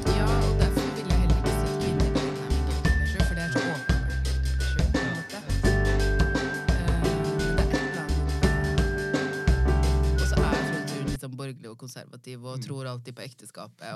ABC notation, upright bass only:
X:1
M:4/4
L:1/16
Q:"Swing 16ths" 1/4=86
K:Dphr
V:1 name="Upright bass" clef=bass
G,,,4 z2 A,,,4 F,,,2 z2 ^C,,2 | D,,2 z4 C,,4- C,, D,, z3 ^F,,, | G,,,4 z2 A,,,4 F,,,2 z2 ^C,,2 | D,,2 z4 C,,4- C,, D,, z3 ^F,,, |]